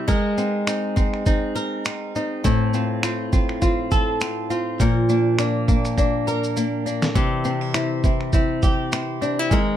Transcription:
Already playing: clean electric guitar C4 E4, nylon-string guitar C4 E4
0.08 nylon-string guitar G#3 A#4, clean electric guitar G#3, kick, shaker
0.38 nylon-string guitar C4, clean electric guitar D#4, shaker
0.67 clean electric guitar C4, nylon-string guitar D#4, finger snap, shaker
0.96 nylon-string guitar C4, clean electric guitar D#4, kick, shaker
1.14 finger snap
1.26 clean electric guitar C4, nylon-string guitar D#4, kick, shaker
1.55 nylon-string guitar A#4, clean electric guitar A#4, shaker
1.85 nylon-string guitar C4, clean electric guitar D#4, finger snap, shaker
2.15 clean electric guitar C4, nylon-string guitar D#4, shaker
2.44 nylon-string guitar A2 A4, clean electric guitar C4, kick, shaker
2.73 nylon-string guitar C4, clean electric guitar F4, shaker
3.03 clean electric guitar C4, nylon-string guitar F4, finger snap, shaker
3.33 nylon-string guitar C4, clean electric guitar F4, kick, shaker
3.49 finger snap
3.62 clean electric guitar C4, nylon-string guitar F4, kick, shaker
3.91 nylon-string guitar A4, clean electric guitar A4, kick, shaker
4.21 nylon-string guitar C4, clean electric guitar F4, finger snap, shaker
4.50 clean electric guitar C4, nylon-string guitar F4, shaker
4.80 nylon-string guitar A#2 A#4, clean electric guitar F3, kick, shaker
5.09 nylon-string guitar A#3, clean electric guitar D4, shaker
5.39 clean electric guitar A#3, nylon-string guitar D4, finger snap, shaker
5.68 nylon-string guitar A#3, clean electric guitar D4, kick, shaker
5.85 finger snap, shaker
5.98 clean electric guitar A#3, nylon-string guitar D4, kick, shaker
6.27 clean electric guitar A#4, nylon-string guitar A#4, shaker
6.44 shaker
6.57 nylon-string guitar A#3, clean electric guitar D4, shaker
6.86 clean electric guitar A#3, nylon-string guitar D4, shaker
7.02 snare, shaker
7.15 nylon-string guitar C3 G4, clean electric guitar E3, kick, shaker
7.44 nylon-string guitar C4, clean electric guitar D4, shaker
7.61 clean electric guitar E4
7.74 clean electric guitar C4, nylon-string guitar E4, finger snap, shaker
8.04 nylon-string guitar C4, clean electric guitar E4, kick, shaker
8.21 finger snap
8.33 clean electric guitar C4, nylon-string guitar E4, kick, shaker
8.62 clean electric guitar G4, nylon-string guitar G4, kick, shaker
8.92 nylon-string guitar C4, clean electric guitar E4, finger snap, shaker
9.22 clean electric guitar C4, nylon-string guitar D4, shaker
9.39 nylon-string guitar E4
9.51 clean electric guitar D#3, nylon-string guitar G#3 A#4, kick, shaker

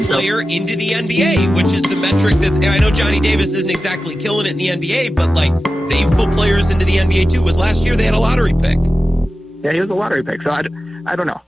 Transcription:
Already playing: fm electric piano E3 D4 F#4 G4 E5
0.88 closed hi-hat
1.17 fm electric piano G3 E4
1.36 analog synth bass F#2, fm electric piano B3 G4
1.64 fm electric piano C#4 A4
1.84 cross-stick, closed hi-hat
2.11 analog synth bass G2, fm electric piano D4 B4
2.30 analog synth bass D2, fm electric piano D3 C#4 E4 F4, kick, closed hi-hat
2.40 fm electric piano F#4
2.79 analog synth bass D2, kick
3.75 cross-stick
5.17 analog synth bass E2
5.65 fm electric piano C#4 A4, cross-stick
5.92 analog synth bass C#2, fm electric piano D4 B4
6.07 fm electric piano E3 D4
6.12 analog synth bass E1, fm electric piano F#4, kick, crash
6.19 fm electric piano G4

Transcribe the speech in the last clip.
a player so, into the NBA, which is the metric that's and I know Johnny Davis isn't exactly killing it in the NBA, but like they've put players into the NBA too. It was last year they had a lottery pick. Yeah, he was a lottery pick. So I, I don't know.